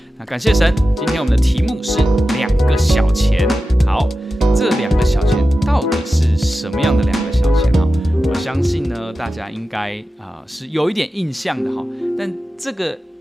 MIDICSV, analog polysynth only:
0, 0, Header, 1, 2, 480
1, 0, Start_track
1, 0, Key_signature, 5, "minor"
1, 0, Tempo, 606061
1, 371, Time_signature, 4, 2, 24, 8
1, 10007, End_track
2, 0, Start_track
2, 0, Title_t, "Analog polysynth"
2, 0, Program_c, 0, 90
2, 764, Note_on_c, 0, 63, 71
2, 766, Note_on_c, 0, 66, 65
2, 768, Note_on_c, 0, 68, 67
2, 770, Note_on_c, 0, 71, 83
2, 866, Note_off_c, 0, 63, 0
2, 866, Note_off_c, 0, 66, 0
2, 867, Note_off_c, 0, 68, 0
2, 868, Note_off_c, 0, 71, 0
2, 1485, Note_on_c, 0, 63, 74
2, 1486, Note_on_c, 0, 66, 69
2, 1488, Note_on_c, 0, 68, 66
2, 1489, Note_on_c, 0, 71, 85
2, 1586, Note_off_c, 0, 63, 0
2, 1587, Note_off_c, 0, 66, 0
2, 1587, Note_off_c, 0, 68, 0
2, 1588, Note_off_c, 0, 71, 0
2, 2048, Note_on_c, 0, 63, 70
2, 2050, Note_on_c, 0, 66, 66
2, 2052, Note_on_c, 0, 68, 64
2, 2053, Note_on_c, 0, 71, 83
2, 2214, Note_off_c, 0, 63, 0
2, 2215, Note_off_c, 0, 66, 0
2, 2216, Note_off_c, 0, 68, 0
2, 2217, Note_off_c, 0, 71, 0
2, 2685, Note_on_c, 0, 63, 75
2, 2687, Note_on_c, 0, 66, 70
2, 2688, Note_on_c, 0, 68, 72
2, 2690, Note_on_c, 0, 71, 88
2, 2786, Note_off_c, 0, 63, 0
2, 2787, Note_off_c, 0, 66, 0
2, 2788, Note_off_c, 0, 68, 0
2, 2788, Note_off_c, 0, 71, 0
2, 3645, Note_on_c, 0, 63, 73
2, 3647, Note_on_c, 0, 66, 70
2, 3649, Note_on_c, 0, 68, 68
2, 3650, Note_on_c, 0, 71, 81
2, 3746, Note_off_c, 0, 63, 0
2, 3747, Note_off_c, 0, 66, 0
2, 3748, Note_off_c, 0, 68, 0
2, 3749, Note_off_c, 0, 71, 0
2, 3884, Note_on_c, 0, 63, 78
2, 3886, Note_on_c, 0, 66, 65
2, 3888, Note_on_c, 0, 68, 63
2, 3890, Note_on_c, 0, 71, 86
2, 3986, Note_off_c, 0, 63, 0
2, 3987, Note_off_c, 0, 66, 0
2, 3987, Note_off_c, 0, 68, 0
2, 3988, Note_off_c, 0, 71, 0
2, 4125, Note_on_c, 0, 63, 76
2, 4126, Note_on_c, 0, 66, 71
2, 4128, Note_on_c, 0, 68, 65
2, 4130, Note_on_c, 0, 71, 79
2, 4226, Note_off_c, 0, 63, 0
2, 4227, Note_off_c, 0, 66, 0
2, 4227, Note_off_c, 0, 68, 0
2, 4228, Note_off_c, 0, 71, 0
2, 4604, Note_on_c, 0, 61, 75
2, 4606, Note_on_c, 0, 64, 70
2, 4607, Note_on_c, 0, 68, 68
2, 4609, Note_on_c, 0, 71, 90
2, 4706, Note_off_c, 0, 61, 0
2, 4706, Note_off_c, 0, 64, 0
2, 4707, Note_off_c, 0, 68, 0
2, 4708, Note_off_c, 0, 71, 0
2, 5324, Note_on_c, 0, 61, 74
2, 5326, Note_on_c, 0, 64, 66
2, 5327, Note_on_c, 0, 68, 71
2, 5329, Note_on_c, 0, 71, 86
2, 5426, Note_off_c, 0, 61, 0
2, 5427, Note_off_c, 0, 64, 0
2, 5427, Note_off_c, 0, 68, 0
2, 5428, Note_off_c, 0, 71, 0
2, 5888, Note_on_c, 0, 61, 70
2, 5890, Note_on_c, 0, 64, 67
2, 5891, Note_on_c, 0, 68, 70
2, 5893, Note_on_c, 0, 71, 83
2, 6054, Note_off_c, 0, 61, 0
2, 6055, Note_off_c, 0, 64, 0
2, 6056, Note_off_c, 0, 68, 0
2, 6057, Note_off_c, 0, 71, 0
2, 6526, Note_on_c, 0, 61, 78
2, 6527, Note_on_c, 0, 63, 68
2, 6529, Note_on_c, 0, 66, 70
2, 6530, Note_on_c, 0, 70, 82
2, 6626, Note_off_c, 0, 61, 0
2, 6627, Note_off_c, 0, 63, 0
2, 6628, Note_off_c, 0, 66, 0
2, 6628, Note_off_c, 0, 70, 0
2, 7484, Note_on_c, 0, 61, 75
2, 7487, Note_on_c, 0, 63, 72
2, 7488, Note_on_c, 0, 66, 68
2, 7490, Note_on_c, 0, 70, 83
2, 7586, Note_off_c, 0, 61, 0
2, 7587, Note_off_c, 0, 63, 0
2, 7587, Note_off_c, 0, 66, 0
2, 7588, Note_off_c, 0, 70, 0
2, 10007, End_track
0, 0, End_of_file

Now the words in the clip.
那感谢神，今天我们的题目是两个小钱。好，这两个小钱到底是什么样的两个小钱哈？我相信呢，大家应该啊、是有一点印象的哈，但这个。